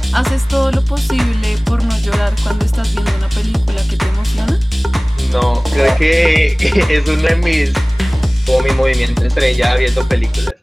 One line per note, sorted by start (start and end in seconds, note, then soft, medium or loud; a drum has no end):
0.03 0.23 C2 medium
0.03 open hi-hat loud
0.03 tambourine medium
0.03 shaker medium
0.16 closed hi-hat soft
0.16 tambourine soft
0.26 kick loud
0.26 cross-stick medium
0.26 snare loud
0.26 clap loud
0.26 closed hi-hat medium
0.26 tambourine soft
0.26 shaker medium
0.40 closed hi-hat soft
0.40 tambourine soft
0.50 0.70 C2 loud
0.50 open hi-hat loud
0.50 tambourine medium
0.63 closed hi-hat soft
0.63 tambourine soft
0.73 kick loud
0.73 closed hi-hat medium
0.73 tambourine soft
0.73 shaker medium
0.86 closed hi-hat soft
0.86 tambourine soft
0.96 1.08 A1 loud
0.96 open hi-hat loud
0.96 tambourine medium
0.96 shaker medium
1.10 1.29 A1 loud
1.10 cross-stick medium
1.10 closed hi-hat soft
1.10 tambourine soft
1.19 kick loud
1.19 snare loud
1.19 clap loud
1.19 closed hi-hat medium
1.19 tambourine soft
1.19 shaker medium
1.33 closed hi-hat soft
1.33 tambourine soft
1.43 1.64 A1 loud
1.43 open hi-hat loud
1.43 tambourine medium
1.43 shaker medium
1.57 closed hi-hat soft
1.57 tambourine soft
1.66 kick loud
1.66 closed hi-hat medium
1.66 tambourine soft
1.66 shaker medium
1.80 snare soft
1.80 closed hi-hat soft
1.80 tambourine soft
1.90 2.10 A1 medium
1.90 open hi-hat loud
1.90 tambourine medium
1.90 shaker medium
2.03 closed hi-hat soft
2.03 tambourine soft
2.13 kick loud
2.13 snare loud
2.13 clap loud
2.13 closed hi-hat medium
2.13 tambourine soft
2.13 shaker medium
2.27 closed hi-hat soft
2.27 tambourine soft
2.37 2.57 A1 medium
2.37 open hi-hat loud
2.37 tambourine medium
2.37 shaker medium
2.50 cross-stick medium
2.50 closed hi-hat soft
2.50 tambourine soft
2.61 kick loud
2.61 closed hi-hat medium
2.61 tambourine soft
2.61 shaker medium
2.73 snare soft
2.73 closed hi-hat soft
2.73 tambourine soft
2.84 2.95 A1 medium
2.84 open hi-hat loud
2.84 tambourine medium
2.84 shaker medium
2.97 3.17 A1 loud
2.97 cross-stick medium
2.97 closed hi-hat soft
2.97 tambourine soft
3.07 kick loud
3.07 snare loud
3.07 clap loud
3.07 closed hi-hat medium
3.07 tambourine soft
3.07 shaker medium
3.21 closed hi-hat soft
3.21 tambourine soft
3.31 3.51 A1 loud
3.31 open hi-hat loud
3.31 tambourine medium
3.31 shaker medium
3.44 closed hi-hat soft
3.44 tambourine soft
3.54 kick loud
3.54 closed hi-hat medium
3.54 tambourine soft
3.54 shaker medium
3.68 snare medium
3.68 closed hi-hat soft
3.68 tambourine soft
3.78 3.98 A1 medium
3.78 open hi-hat loud
3.78 tambourine medium
3.78 shaker medium
3.91 closed hi-hat soft
3.91 tambourine soft
4.01 kick loud
4.01 cross-stick medium
4.01 snare loud
4.01 clap loud
4.01 closed hi-hat medium
4.01 tambourine soft
4.01 shaker medium
4.14 closed hi-hat soft
4.14 tambourine soft
4.24 4.45 A1 medium
4.24 open hi-hat loud
4.24 tambourine medium
4.24 shaker medium
4.38 snare soft
4.38 closed hi-hat soft
4.38 tambourine soft
4.48 kick loud
4.48 closed hi-hat loud
4.48 tambourine soft
4.48 shaker medium
4.61 closed hi-hat soft
4.61 tambourine soft
4.71 4.83 C2 loud
4.71 open hi-hat loud
4.71 tambourine medium
4.71 shaker medium
4.85 5.04 C2 loud
4.85 cross-stick medium
4.85 closed hi-hat soft
4.85 tambourine soft
4.94 kick loud
4.94 snare loud
4.94 clap loud
4.94 closed hi-hat loud
4.94 tambourine soft
4.94 shaker medium
5.08 closed hi-hat soft
5.08 tambourine soft
5.18 5.39 C2 loud
5.18 open hi-hat loud
5.18 tambourine medium
5.18 shaker medium
5.32 closed hi-hat soft
5.32 tambourine soft
5.42 kick loud
5.42 closed hi-hat medium
5.42 tambourine soft
5.42 shaker medium
5.55 snare soft
5.55 closed hi-hat soft
5.55 tambourine soft
5.65 5.86 C2 medium
5.65 snare medium
5.65 open hi-hat loud
5.65 tambourine medium
5.65 shaker medium
5.72 snare medium
5.72 shaker medium
5.78 snare medium
5.78 closed hi-hat soft
5.78 tambourine soft
5.78 shaker medium
5.84 snare medium
5.84 shaker medium
5.88 kick loud
5.88 snare loud
5.88 clap loud
5.88 closed hi-hat loud
5.88 tambourine soft
6.02 closed hi-hat soft
6.02 tambourine soft
6.12 6.32 C2 medium
6.12 open hi-hat loud
6.12 tambourine medium
6.12 shaker medium
6.25 cross-stick medium
6.25 snare soft
6.25 closed hi-hat soft
6.25 tambourine soft
6.35 kick loud
6.35 closed hi-hat medium
6.35 tambourine soft
6.35 shaker medium
6.49 closed hi-hat soft
6.49 tambourine soft
6.59 6.70 C2 loud
6.59 open hi-hat loud
6.59 tambourine medium
6.59 shaker medium
6.72 6.92 C2 medium
6.72 cross-stick medium
6.72 closed hi-hat soft
6.72 tambourine soft
6.82 kick loud
6.82 snare loud
6.82 clap loud
6.82 closed hi-hat loud
6.82 tambourine soft
6.82 shaker medium
6.96 closed hi-hat soft
6.96 tambourine soft
7.06 7.26 C2 loud
7.06 open hi-hat loud
7.06 tambourine medium
7.06 shaker medium
7.19 closed hi-hat soft
7.19 tambourine soft
7.29 kick loud
7.29 closed hi-hat medium
7.29 tambourine soft
7.29 shaker medium
7.42 snare medium
7.42 closed hi-hat soft
7.42 tambourine soft
7.52 7.73 C2 medium
7.52 open hi-hat loud
7.52 tambourine medium
7.52 shaker medium
7.66 closed hi-hat soft
7.66 tambourine soft
7.76 kick loud
7.76 cross-stick medium
7.76 snare loud
7.76 clap loud
7.76 closed hi-hat loud
7.76 tambourine soft
7.76 shaker medium
7.89 closed hi-hat soft
7.89 tambourine soft
7.99 8.20 C2 loud
7.99 snare medium
7.99 open hi-hat medium
7.99 tambourine medium
7.99 shaker medium
8.13 kick medium
8.13 snare medium
8.13 closed hi-hat soft
8.13 tambourine soft
8.23 kick loud
8.23 closed hi-hat loud
8.23 crash medium
8.23 tambourine soft
8.23 shaker medium
8.36 closed hi-hat soft
8.36 tambourine soft
8.46 8.58 A1 loud
8.46 open hi-hat loud
8.46 tambourine medium
8.46 shaker medium
8.60 8.79 A1 loud
8.60 cross-stick medium
8.60 closed hi-hat soft
8.60 tambourine soft
8.69 kick loud
8.69 snare loud
8.69 clap loud
8.69 closed hi-hat loud
8.69 tambourine soft
8.69 shaker medium
8.83 closed hi-hat soft
8.83 tambourine soft
8.93 9.14 A1 loud
8.93 open hi-hat loud
8.93 tambourine medium
8.93 shaker medium
9.07 closed hi-hat soft
9.07 tambourine soft
9.17 kick loud
9.17 closed hi-hat loud
9.17 tambourine soft
9.17 shaker medium
9.30 snare soft
9.30 closed hi-hat soft
9.30 tambourine soft
9.40 9.61 A1 medium
9.40 open hi-hat loud
9.40 tambourine medium
9.40 shaker medium
9.53 closed hi-hat soft
9.53 tambourine soft
9.63 kick loud
9.63 snare loud
9.63 clap loud
9.63 closed hi-hat loud
9.63 tambourine soft
9.63 shaker medium
9.77 closed hi-hat soft
9.77 tambourine soft
9.87 10.07 A1 loud
9.87 open hi-hat loud
9.87 tambourine medium
9.87 shaker medium
10.00 cross-stick medium
10.00 closed hi-hat soft
10.00 tambourine soft
10.11 kick loud
10.11 closed hi-hat loud
10.11 tambourine soft
10.11 shaker medium
10.24 snare soft
10.24 closed hi-hat soft
10.24 tambourine soft
10.34 10.45 A1 loud
10.34 open hi-hat loud
10.34 tambourine medium
10.34 shaker medium
10.47 10.51 A1 loud
10.47 cross-stick medium
10.47 closed hi-hat soft